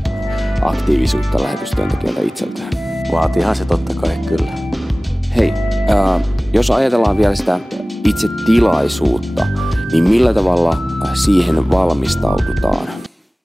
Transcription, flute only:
0.03 E5
1.39 F5
1.59 D5
1.74 G5
2.73 E5
4.06 F5
4.24 D5
4.38 G5
5.40 E5
6.72 F5
6.93 D5
7.06 G5
8.05 F6
9.39 G6
9.56 D6
9.74 G6
10.70 E6
12.06 F6
12.26 D6
12.38 G6

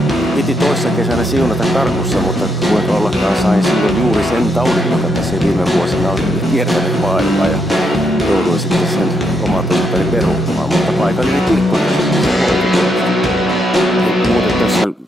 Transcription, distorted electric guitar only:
0.08 E2 B2 E3
0.36 E2 B2
0.58 E2 B2
0.85 E2 B2
1.12 E2 B2
1.38 E2 B2
1.62 E2 B2
1.88 E2 B2
2.13 E2 B2
2.36 E2 B2
2.63 E2 B2
2.88 E2 B2
3.14 B2 F#3 B3
3.39 B2 F#3
3.64 D3 A3 D4
3.88 D3 A3
4.13 E2 B2 E3
4.38 E2 B2
4.65 E2 B2
4.89 E2 B2
5.15 E2 B2
5.40 E2 B2
5.67 E2 B2
5.92 E2 B2
6.19 E2 B2
6.42 E2 B2
6.69 E2 B2
6.94 E2 B2
7.19 G2 D3 G3
7.44 G2 D3
7.70 D3 A3 D4
7.94 D3 A3
8.20 E2 B2 E3
8.47 E2 B2
8.71 E2 B2
8.96 E2 B2
9.21 E2 B2
9.47 E2 B2
9.72 E2 B2
9.98 E2 B2
10.23 E2 B2
10.48 E2 B2
10.73 E2 B2
11.00 E2 B2
11.23 B2 F#3 B3
11.49 B2 F#3
11.73 D3 A3 D4
11.99 D3 A3
12.23 B2 F#3
12.28 B3
12.49 B3
12.53 F#3
12.72 B2 F#3
12.77 B3
12.98 F#3 B3
13.02 B2
13.22 B2 F#3
13.26 B3
13.47 F#3 B3
13.74 B2 F#3
13.79 B3
13.98 B3
14.03 F#3
14.23 B2 F#3 B3
14.48 B3
14.53 F#3
14.73 B2 F#3 B3

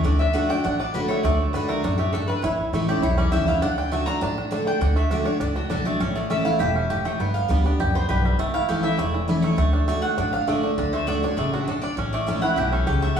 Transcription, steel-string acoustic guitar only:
0.04 D3
0.33 D3 A3 D4 F#4
0.49 D4 F#4
0.64 A2
0.94 D3 A3 D4 F#4
1.25 D3
1.54 D3 A3 D4 F#4
1.70 D4 F#4
1.84 F#2
2.15 G2
2.44 A2
2.73 E3 A3 C#4 E4
2.88 C#4 E4
3.03 E2
3.32 E3 A3 C#4 E4
3.48 C#4 E4
3.62 D3
3.91 D3 A3 D4 F#4
4.07 D4 F#4
4.21 A2
4.51 D3 A3 D4 F#4
4.81 D3
5.11 D3 A3 D4 F#4
5.26 D4 F#4
5.41 A2
5.70 D3 A3 D4 F#4
5.85 D4 F#4
6.01 A2
6.30 E3 A3 C#4 E4
6.60 B2
6.90 A2
7.20 G2
7.48 G3 B3 D4 G4
7.64 D4 G4
7.80 F#2
8.09 G2
8.39 A2
8.68 E3 A3 C#4 E4
8.99 E2
9.28 E3 A3 C#4 E4
9.58 D3
9.88 D3 A3 D4 F#4
10.18 A2
10.47 D3 A3 D4 F#4
10.78 D3
11.07 D3 A3 D4 F#4
11.23 D4 F#4
11.38 C#3
11.68 B2
11.97 A2
12.27 E3 A3 C#4 E4
12.57 B2
12.87 C#3
13.17 D3

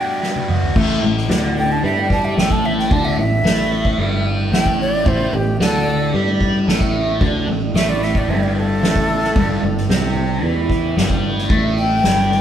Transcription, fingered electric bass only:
0.76 A1
1.03 A1
1.30 D2
1.83 G2
2.37 A1
2.91 D2
3.17 A1
3.44 A1
3.98 G1
4.52 A1
5.06 A1
5.33 A1
5.60 D2
6.14 G2
6.68 A1
7.21 D2
7.47 A1
7.74 A1
8.28 G1
8.82 A1
9.35 G1
9.63 G1
9.89 C2
10.43 E2
10.97 G1
11.50 A1
12.04 G1

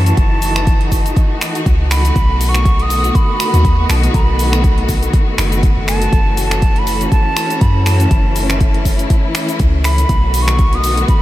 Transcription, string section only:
Already playing: E3 A3 C#4 F#4
0.17 D#4
2.16 D#3 B3
6.13 E3 C#4
8.11 E4
10.09 D#3 A3 B3 F#4

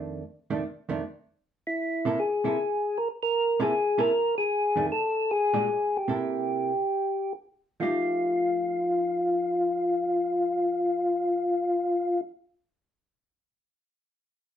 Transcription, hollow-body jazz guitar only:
Already playing: F2 D#3 A3 D4
0.50 F2 D#3 A3 D4
0.89 F2 D#3 A3 D4
2.05 C3 A#3 E4 A4
2.44 C3 A#3 E4 A4
3.60 C3 A#3 E4 A4
3.98 C3 A#3 E4 A4
4.76 F2 D#3 A3 D4
5.53 A#2 G#3 D4 G4
6.08 C3 A#3 E4 A4
7.80 F3 A3 D#4 G4

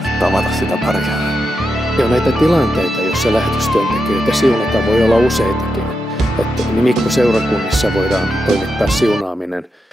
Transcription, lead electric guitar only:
0.05 A5
0.82 F#5
1.58 E5
2.36 D5
2.75 E5
3.14 D5
3.71 C5
3.91 D5
5.13 C5
6.99 E5
7.74 F#5
8.31 G5
8.88 D5

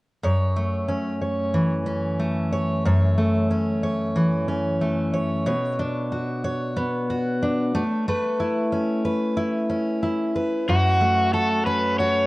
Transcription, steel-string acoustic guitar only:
0.23 F#2 C#5
0.56 A3
0.88 C#4
1.21 C#5
1.54 E3
1.86 C#4
2.20 A3
2.53 C#5
2.85 F#2 C#5
3.18 A3
3.51 C#4
3.83 C#5
4.15 E3
4.48 C#4
4.81 A3
5.13 C#5
5.46 B2 C#5
5.79 D4
6.12 F#4
6.44 C#5
6.76 B3
7.10 F#4
7.42 D4
7.74 A3
8.08 A3 B4
8.40 E4
8.72 C#4
9.05 B4
9.37 E4
9.70 C#4
10.03 E4
10.36 B4
10.69 F#2
11.01 A3
11.34 F#4
11.67 C#4
12.00 F#4

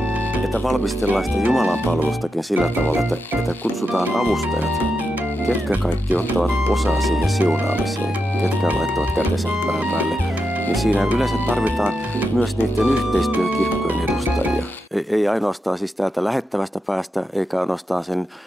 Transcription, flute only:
Already playing: A5
1.08 F#5
1.26 G5
1.45 A5
2.01 G5
2.57 F5
2.76 F5
2.95 F5
3.31 F5
3.88 D6
4.06 C6
4.44 A#5
4.61 A#5
5.00 G5
5.18 F5
5.37 F5
6.48 C6
6.86 A#5
7.23 G5
7.41 F5
7.78 G5
7.96 G#5
8.14 G5
8.52 A#5
9.45 C6
9.82 A#5
10.20 G5
10.30 E5
10.38 F5
10.76 G#5
10.95 C6
11.13 B5
11.50 A5
12.78 D6
13.33 C#6
13.89 B5
14.07 G#5
14.27 G#5
14.45 G#5

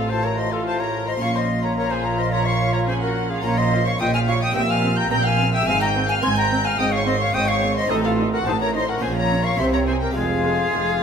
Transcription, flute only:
Already playing: A4
0.09 C5
0.24 C#5
0.39 D#5
0.52 A4
0.66 C5
0.80 C#5
1.07 D#5
1.22 F5
1.36 D#5
1.64 C#5
1.77 C#5
1.91 C5
2.05 C#5
2.18 D#5
2.32 C#5
2.46 F5
2.73 C#5
2.88 C5
3.01 A#4
3.29 G#4
3.44 C#5
3.58 D#5
3.86 F5
4.00 G5
4.14 G#5
4.28 F5
4.41 G5
4.55 G5
4.70 G#5
4.97 A#5
5.11 A#5
5.25 G#5
5.53 G5
5.67 G#5
5.81 A#5
6.09 G#5
6.23 C6
6.37 A#5
6.65 G#5
6.79 G5
6.92 F5
7.06 D#5
7.20 F5
7.34 G5
7.48 F5
7.76 D#5
7.90 A4
8.04 A4
8.32 A#4
8.46 C5
8.60 C#5
8.74 D#5
8.88 A#4
9.02 C5
9.16 C#5
9.44 F5
9.58 E5
9.72 C#5
9.87 C5
10.02 A#4
10.15 G#4

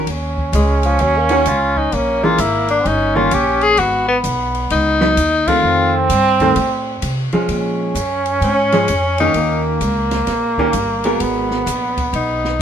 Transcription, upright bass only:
0.07 D#2
0.53 C#2
1.00 D#2
1.46 C#2
1.93 A#1
2.38 G#1
2.85 G1
3.32 A#1
3.78 G#1
4.24 B1
4.71 C#2
5.17 D#2
5.63 F2
6.10 G2
6.56 A2
7.02 C3
7.33 muted upright bass stroke
7.48 A#2
7.95 F#2
8.41 G#2
8.88 F2
9.34 D#2
9.81 C#2
10.28 A#1
10.74 G1
11.20 G#1
11.66 A#1
12.13 B1

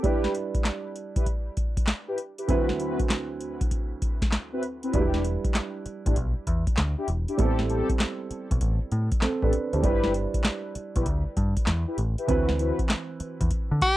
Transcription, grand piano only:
0.03 G3 D4 E4 B4
2.48 D2 F#3 C4 E4 B4
4.93 F#3 D4 E4 B4
4.99 G3
7.38 G3 B3 E4 A4
7.45 C4
9.22 C4 A4
9.43 D4 B4
9.73 E4 C5
9.83 G3 D4 E4 B4
12.27 E3 C4 E4 B4

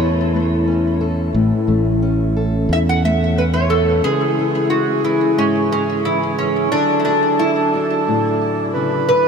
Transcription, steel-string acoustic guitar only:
Already playing: A2 A3 C#4
0.00 E4
0.34 A3
0.67 C#4
1.01 A4
1.35 A2
1.67 A3
2.02 C#4
2.37 A4
2.71 E4
3.04 A3
3.37 C#4
3.71 A4
4.04 C#3 E3 E4
4.39 E4
4.71 E4
5.04 E3
5.37 G#2
5.72 G#4
6.06 E3
6.39 E3
6.72 D3 A4
7.07 F#4
7.40 D4
7.75 D4
8.08 A2
8.76 C#3
9.09 D3

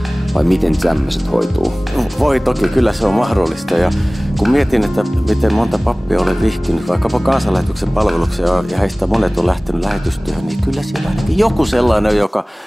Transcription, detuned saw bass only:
Already playing: C2
0.13 C2
0.36 F1
1.64 G1
2.18 D#1
3.77 D#1
4.00 D#1
5.14 C#2
5.59 A#1
5.82 F1
6.95 C2
7.41 C2
7.64 F1
8.91 G1
9.45 D#1
11.04 D#1
11.27 D#1

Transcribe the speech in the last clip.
Vai miten tämmöiset hoituu? Voi toki, kyllä se on mahdollista. Ja kun mietin, että miten monta pappia olen vihkinyt vaikkapa kansanlähetyksen palveluksia ja heistä monet on lähtenyt lähetystyöhön, niin kyllä siellä ainakin joku sellainen, joka,